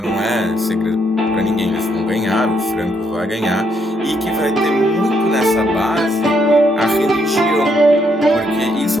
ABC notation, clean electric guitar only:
X:1
M:4/4
L:1/8
Q:"Swing 16ths" 1/4=107
K:F
V:1 name="Clean electric guitar"
[F,A,EG]4 [F,A,EG]2 [F,A,EG]2 | [F,A,EG] [A,EG]3 [F,A,EG]2 [F,A,EG] [F,A,EG] | [F,A,EG] [A,EG] [F,A,EG] [A,EG] [F,A,EG] [A,EG] [F,A,EG] [A,EG] | [F,A,EG] [A,EG] [F,A,EG] [A,EG] [F,A,EG] [A,EG] [F,A,EG] [F,A,D] |]